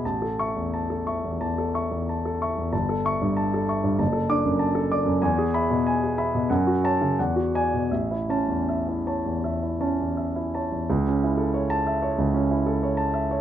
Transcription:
\new Staff \with { instrumentName = "Grand piano" } { \time 4/4 \key a \major \tempo 4 = 91 << { a''16 a'16 <e'' cis'''>16 e,16 a''16 a'16 <e'' cis'''>16 e,16 a''16 a'16 <e'' cis'''>16 e,16 a''16 a'16 <e'' cis'''>16 e,16 | a''16 a'16 <e'' cis'''>16 g,16 a''16 a'16 <e'' cis'''>16 g,16 a''16 a'16 <d'' d'''>16 fis,16 a''16 a'16 <d'' d'''>16 fis,16 | gis''16 gis'16 <e'' b''>16 b,16 gis''16 gis'16 <e'' b''>16 b,16 fis''16 fis'16 <cis'' a''>16 cis16 fis''16 fis'16 <d'' gis''>16 b,16 | e''16 e'16 <cis'' a''>16 e,16 e''16 e'16 <cis'' a''>16 e,16 e''16 e'16 <cis'' a''>16 e,16 e''16 e'16 <cis'' a''>16 e,16 |
r4 r16 a''8 r2 r16 | } \\ { a,,2 e,8. r4 r16 | g,,2 fis,,8 d'8. r8. | e,2 fis,4 e,4 | a,,8 cis'8. r8. e,8 cis'8. r8. |
cis,16 cis'16 e'16 a'16 cis''8 e''16 cis''16 cis,16 cis'16 e'16 a'16 cis''16 a''16 e''16 cis''16 | } >> }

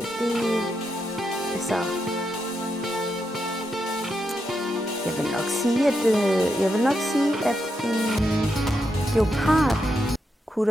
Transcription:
<<
  \new Staff \with { instrumentName = "Lead electric guitar" } { \time 4/4 \key ees \lydian \tempo 4 = 118 a'8 r16 g'8 r4 g'8. r16 f'8 r16 | a'8 r4 a'8. r16 a'8 r16 a'8 r16 | g'8 r16 f'8 r4 f'8. r16 d'8 r16 | g'8 r4 g'8. r16 bes'8 r16 bes'8 r16 |
\key gis \minor <dis dis'>8 r16 <cis cis'>8 r4 <cis cis'>8. r16 <b, b>8 r16 | }
  \new Staff \with { instrumentName = "Analog synth pad" } { \time 4/4 \key ees \lydian << { <f a'>1~ | <f a'>1 | <g bes'>1~ | <g bes'>1 |
\key gis \minor <dis gis'>1 | } \\ { <a c'>1~ | <a c'>1 | <bes d'>1 | <des' ees'>1 |
<gis b>1 | } >> }
  \new Staff \with { instrumentName = "Analog synth bass" } { \clef bass \time 4/4 \key ees \lydian r1 | r1 | r1 | r1 |
\key gis \minor gis,,16 gis,,16 gis,,16 gis,,16 gis,16 gis,,16 fis,,16 gis,,16 gis,,16 gis,,16 gis,,16 gis,,16 gis,,16 gis,,16 gis,,16 gis,,16 | }
  \new DrumStaff \with { instrumentName = "Drums" } \drummode { \time 4/4 r8 hho8 r8 hho8 r8 hho8 r8 hho8 | r8 hho8 r8 hho8 r8 hho8 r8 hho8 | r8 hho8 r8 hho8 r8 hho8 r8 hho8 | r8 hho8 r8 hho8 r8 hho8 r8 hho8 |
<cymc bd tamb>16 <hh tamb>16 hho16 <hh tamb>16 <hc hh bd tamb>16 <hh tamb>16 hho16 <hh tamb>16 <hh bd tamb>16 <hh tamb>16 hho16 <hh tamb>16 <hc hh bd tamb>16 <hh tamb>16 hho16 <hh tamb>16 | }
>>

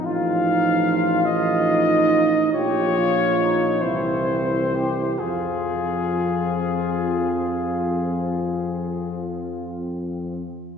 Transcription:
<<
  \new Staff \with { instrumentName = "Cornet" } { \time 12/8 \key f \minor \tempo 4. = 44 f''4. ees''4. des''4. c''4. | aes'1~ aes'8 r4. | }
  \new Staff \with { instrumentName = "Trombone section" } { \time 12/8 \key f \minor f'2. g'8 f'8 ees'8 e'8 e'8 g'8 | f'1~ f'4~ f'16 r8. | }
  \new Staff \with { instrumentName = "French horn section" } { \time 12/8 \key f \minor ees'4. ees'4. f'4. c'4. | c'1~ c'4. r8 | }
  \new Staff \with { instrumentName = "Euphonium" } { \clef bass \time 12/8 \key f \minor f4. f4 r8 f4. e4. | f1~ f4. r8 | }
  \new Staff \with { instrumentName = "Tuba" } { \clef bass \time 12/8 \key f \minor a,,2. bes,,4. c,4. | f,1~ f,4. r8 | }
>>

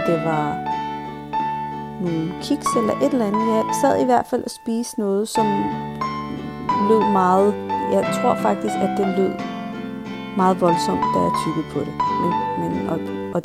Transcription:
<<
  \new Staff \with { instrumentName = "Grand piano" } { \time 4/4 \key d \mixolydian \tempo 4 = 90 e''8 fis''8 a''4 a''2 | cis'''4 b''8 a''2 r8 | a''4 c'''4 b''8 a''4 a''8 | e''4 fis''8 f''4 r4. |
a''8 b''8 c'''4 b''8 a''4. | }
  \new Staff \with { instrumentName = "Steel-string acoustic guitar" } { \time 4/4 \key d \mixolydian <d a d' fis' a'>8 <d' fis' a'>8 <d a d' fis' a'>8 <d' fis' a'>8 <a d' fis' a'>8 <d' fis' a'>8 <d a d' fis' a'>8 <d' fis' a'>8 | <a, e a cis' e' a'>8 <a cis' e' a'>8 <a, e a cis' e' a'>8 <a cis' e' a'>8 r2 | <d a d' fis' a'>8 <d' fis' a'>8 <a d' fis' a'>8 <d' fis' a'>8 <g a d' g' b'>8 <d' g' b'>8 <a d' g' b'>8 <d' g' b'>8 | <c e g c' e' c''>8 <g c' e' c''>8 <g c' e' c''>8 <g c' c''>8 <c f a c' f' a'>8 <a c' f' a'>8 <a c' f' a'>8 <a c' f' a'>8 |
<d a d' fis' a'>8 <d' fis' a'>8 <a d' fis' a'>8 <d' fis' a'>8 <g a d' g' b'>8 <d' g' b'>8 <a d' g' b'>8 <d' g' b'>8 | }
  \new Staff \with { instrumentName = "Fingered electric bass" } { \clef bass \time 4/4 \key d \mixolydian d,2 d,2 | a,,2 r2 | d,8 d,4. g,,4 g,4 | c,8 c,4. c,4 c,4 |
d,8 d,4. g,,4 g,4 | }
>>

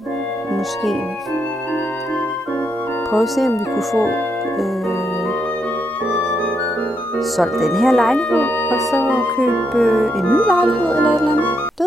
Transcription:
<<
  \new Staff \with { instrumentName = "Flute" } { \time 6/8 \key bes \minor \tempo 4. = 51 f''8 ges''16 bes''16 aes''8 a''8 bes''8 c'''8 | des'''8 bes''4 f''4. | bes''8 c'''16 ees'''16 des'''8 d'''8 ees'''16 ges'''16 f'''16 ees'''16 | f'''8 ees'''8. r16 bes''4 c'''8 |
des'''4 ees'''8 f'''4 des'''16 ees'''16 | }
  \new Staff \with { instrumentName = "Oboe" } { \time 6/8 \key bes \minor des''4. c''4. | f''4. des''8 c''8 des''8 | ees''4. d''4 r8 | ees''2. |
f''2. | }
  \new Staff \with { instrumentName = "Clarinet" } { \time 6/8 \key bes \minor f'8 f'8 f'8 f'8 f'8 f'8 | f'8 f'8 f'8 f'8 f'8 f'8 | ges'8 ges'8 ges'8 aes'8 aes'8 aes'8 | ges'8 ges'8 ges'8 ges'8 ges'8 ges'8 |
f'8 f'8 f'8 f'8 f'8 f'8 | }
  \new Staff \with { instrumentName = "French horn" } { \time 6/8 \key bes \minor des'8 des'8 des'8 ees'8 ees'8 ees'8 | des'8 des'8 des'8 des'8 des'8 des'8 | bes8 bes8 bes8 bes8 bes8 bes8 | bes8 bes8 bes8 bes8 bes8 bes8 |
bes8 bes8 bes8 bes8 bes8 bes8 | }
  \new Staff \with { instrumentName = "Bassoon" } { \clef bass \time 6/8 \key bes \minor bes,4. c4. | bes,4. bes,4. | ees,4. f,4. | ees,4. ees,4. |
des,4. des,4. | }
>>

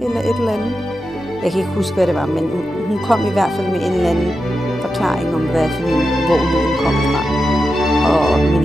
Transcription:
<<
  \new Staff \with { instrumentName = "Violin section" } { \time 3/4 \key g \major \tempo 4 = 125 b''4 g''4 fis''8. e''16 | d''2~ d''8 r8 | b''4 g''4 fis''8. e''16 | d''2~ d''8 g''8 |
a''4 b''4 cis'''8. a''16 | b''4 a''4 a''8 r8 | }
  \new Staff \with { instrumentName = "Violin section" } { \time 3/4 \key g \major r4 b'4 a'4~ | a'4 b'4 a'4 | g'2 a'4 | b'4 g'2 |
c''2 a'4 | fis'2. | }
  \new Staff \with { instrumentName = "Viola section" } { \time 3/4 \key g \major <b d''>16 <d' b'>16 <b d''>16 <d' b'>16 <b d''>16 <d' b'>16 <b d''>16 <d' b'>16 <e' a'>16 <cis' g'>16 <e' a'>16 <cis' g'>16 | <fis' a'>16 <d' fis'>16 <fis' a'>16 <d' fis'>16 <fis' a'>16 <d' fis'>16 <fis' a'>16 <d' fis'>16 <fis' a'>16 <d' fis'>16 <fis' a'>16 <d' fis'>16 | <b g'>16 <d' b'>16 <b g'>16 <d' b'>16 <b g'>16 <d' b'>16 <b g'>16 <d' b'>16 <fis' a'>16 <d' fis'>16 <fis' a'>16 <d' fis'>16 | <b g'>16 <d' b'>16 <b g'>16 <d' b'>16 <b g'>16 <d' b'>16 <b g'>16 <d' b'>16 <b g'>16 <d' b'>16 <b g'>16 <d' b'>16 |
<c' a'>16 <e' c''>16 <c' a'>16 <e' c''>16 <c' a'>16 <e' c''>16 <c' a'>16 <e' c''>16 <cis' a'>16 <e' g'>16 <cis' a'>16 <e' g'>16 | <a fis'>16 <d' a'>16 <a fis'>16 <d' a'>16 <a fis'>16 <d' a'>16 <a fis'>16 <d' a'>16 <a fis'>16 <d' a'>16 <a fis'>16 <d' a'>16 | }
  \new Staff \with { instrumentName = "Cello section" } { \clef bass \time 3/4 \key g \major g,4 g,4 g,4 | fis,4 fis,4 fis,4 | g,4 g,4 d4 | b,4 b,4 b,4 |
c4 c4 cis4 | d4 d4 d4 | }
  \new Staff \with { instrumentName = "Double bass section" } { \clef bass \time 3/4 \key g \major g,,4 g,,4 g,,4 | fis,,4 fis,,4 fis,,4 | g,,4 g,,4 d,4 | b,,4 b,,4 b,,4 |
c,4 c,4 cis,4 | d,4 d,4 d,4 | }
>>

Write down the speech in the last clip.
eller et eller andet. Jeg kan ikke huske, hvad det var, men hun kom i hvert fald med en eller anden forklaring om, hvad for en, hvor lyden kom fra. Og min